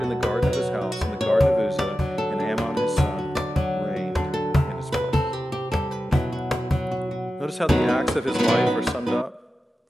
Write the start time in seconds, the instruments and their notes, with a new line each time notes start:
Already playing: nylon-string guitar B2 F#3 A4
0.04 nylon-string guitar F#4
0.23 nylon-string guitar B4, cajon slap
0.42 nylon-string guitar F#3 D#4, cajon bass
0.53 nylon-string guitar F#4
0.81 nylon-string guitar D#4, cajon slap
0.92 nylon-string guitar F#4
1.01 nylon-string guitar B2, cajon bass, cajon slap
1.21 nylon-string guitar C3 C#5
1.41 nylon-string guitar D3, cajon bass
1.79 nylon-string guitar D5, cajon slap
1.99 nylon-string guitar F#3, cajon bass
2.18 nylon-string guitar A4
2.40 nylon-string guitar D4
2.58 nylon-string guitar D3 D4, cajon slap
2.77 nylon-string guitar B4, cajon slap
2.96 nylon-string guitar D3 C#5, cajon bass
3.18 nylon-string guitar F#4
3.35 nylon-string guitar D5, cajon slap
3.56 nylon-string guitar F#3 F#4, cajon bass
3.96 nylon-string guitar F#4
4.15 nylon-string guitar D3 D4, cajon bass, cajon slap
4.34 nylon-string guitar A4
4.54 nylon-string guitar C3 E4, cajon bass
4.92 nylon-string guitar B4, cajon slap
5.13 nylon-string guitar C4 A4, cajon bass
5.33 nylon-string guitar G4
5.52 nylon-string guitar G4, cajon slap
5.72 nylon-string guitar G3 A4, cajon bass, cajon slap
5.91 nylon-string guitar B4
6.11 nylon-string guitar B2 F#3 E4 F#4, cajon bass
6.32 nylon-string guitar F#4
6.51 nylon-string guitar F#4, cajon slap
6.71 nylon-string guitar F#3 F#4, cajon bass
6.91 nylon-string guitar F#4
7.11 nylon-string guitar F#4
7.69 nylon-string guitar B2 D#3 F#3 B3 D#4 B4, cajon bass
7.89 nylon-string guitar F#3 B3 D#4 B4
8.08 muted nylon-string guitar stroke, cajon slap
8.28 nylon-string guitar F#3 B3 D#4 B4
8.34 nylon-string guitar D#3 F#3 B3 D#4 B4
8.38 nylon-string guitar D#3 F#3 B3 D#4 B4
8.43 nylon-string guitar D#3 F#3 B3 D#4 B4
8.48 nylon-string guitar B2 D#3 F#3 B3 D#4 B4
8.67 nylon-string guitar F#3 B3 D#4 B4
8.87 muted nylon-string guitar stroke, cajon slap
9.07 nylon-string guitar F#3 B3 D#4 B4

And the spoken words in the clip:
in the garden of his house, in the garden of Uzzah, and Amon his son reigned in his place. Notice how the acts of his life are summed up.